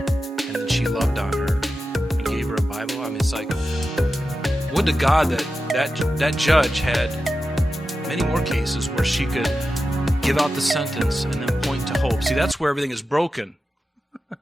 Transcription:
Already playing: C#3 C#4 F#4 G#4 C#5
0.07 kick, closed hi-hat, shaker
0.23 shaker
0.38 cross-stick, snare, closed hi-hat, shaker
0.54 B4, shaker
0.70 B1, closed hi-hat, shaker
0.86 A#4, shaker
0.99 C#2 C#3 C#4 F#4, kick, closed hi-hat, shaker
1.03 G#4
1.17 shaker
1.32 G#4, closed hi-hat, shaker
1.48 kick, shaker
1.63 cross-stick, snare, closed hi-hat, shaker
1.80 shaker
1.95 B1 A#4, kick, closed hi-hat, shaker
2.10 kick, shaker
2.26 C#2 G#4, closed hi-hat, shaker
2.42 shaker
2.58 kick, closed hi-hat, shaker
2.73 shaker
2.89 snare, closed hi-hat, shaker
3.04 high timbale, shaker
3.20 kick, closed hi-hat, shaker
3.36 high timbale, shaker
3.49 D#2 A#2 D#3 F#3 D#4 F#4 A#4, kick, closed hi-hat, crash, shaker
3.53 A#4
3.67 shaker
3.83 closed hi-hat
3.98 C#2 B4, kick, shaker
4.13 closed hi-hat, shaker
4.29 shaker
4.44 C#2 C#5, kick, cross-stick, snare, closed hi-hat, shaker
4.61 shaker
4.76 D#2, closed hi-hat, shaker
4.92 shaker
5.08 kick, closed hi-hat, shaker
5.23 F2, shaker
5.38 cross-stick, snare, closed hi-hat, shaker
5.55 shaker
5.70 D#5, closed hi-hat
5.86 shaker
5.99 D#2 D#3 C#4 D#4 F#4 A#4, kick, closed hi-hat, shaker
6.03 A#4
6.17 shaker
6.33 closed hi-hat
6.48 C#2 B4, kick, shaker
6.63 cross-stick, snare, closed hi-hat, shaker
6.79 shaker
6.94 D#2 C#5, kick, cross-stick, snare, closed hi-hat, shaker
7.11 shaker
7.26 D#5, closed hi-hat, shaker
7.42 shaker
7.58 kick, closed hi-hat, shaker
7.73 shaker
7.89 closed hi-hat, shaker
8.04 high timbale, shaker
8.19 B1 D#3 D#4 F#4 A#4, closed hi-hat
8.36 shaker
8.49 C#2 G#2 C#3 C#4 F#4 A#4, kick, closed hi-hat, shaker
8.53 G#4
8.67 shaker
8.83 closed hi-hat
8.98 B1 B4, kick, shaker
9.13 closed hi-hat, shaker
9.30 shaker
9.44 B1 C#5, kick, cross-stick, snare, closed hi-hat, shaker
9.61 shaker
9.76 C#2, closed hi-hat, shaker
9.92 shaker
10.08 kick, closed hi-hat, shaker
10.23 D#2, shaker
10.38 cross-stick, snare, closed hi-hat, shaker
10.55 shaker
10.70 D#5, closed hi-hat
10.86 shaker
10.99 C#2 C#3 C#4 D#4 F#4 A#4, kick, closed hi-hat, shaker
11.03 G#4
11.17 shaker
11.33 closed hi-hat
11.48 B1 B4, kick, shaker
11.63 cross-stick, snare, closed hi-hat, shaker
11.79 shaker
11.95 C#2 C#5, kick, closed hi-hat, shaker
12.11 kick, shaker
12.26 D#5, closed hi-hat, shaker
12.42 shaker

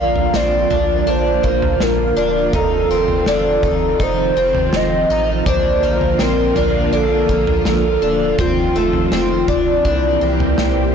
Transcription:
Already playing: A#1 D3 F3 A#3 F4 F5
0.16 floor tom
0.34 A#1 C4 D5, snare
0.70 A#1 D4, floor tom
1.07 A#1 D4 C5
1.43 A#1 A#3, kick
1.62 floor tom
1.80 A#1 A#4, snare
2.17 D#1 D4
2.53 F1 D#3 F3 C4 D#4 A4, kick, floor tom
2.90 F1 C4
3.08 floor tom
3.26 F1 D4 A4, snare
3.63 F1 D#4, kick, floor tom
4.00 F1 D#4 C5, kick
4.36 F1 C4
4.55 floor tom
4.73 F1 D#5, snare
5.10 A1 D#4
5.46 A#1 D3 A#3 D4 F4 C5, kick, floor tom
5.83 A#1 A#3
6.01 floor tom
6.19 A#1 C4 A#4, snare
6.56 A#1 D4, floor tom
6.93 A#1 D4 A4
7.29 A#1 A#3, kick
7.47 floor tom
7.65 A#1 A4, snare
8.02 D#1 D4
8.38 F1 D#3 C4 F4, kick, floor tom
8.75 F1 A3
8.93 floor tom
9.12 F1 C4 F4, snare
9.48 F1 D4, kick, floor tom
9.85 C2 E3 A#3 D4 G4, kick
9.89 E4
10.21 C2 C4
10.40 floor tom
10.58 C2, snare

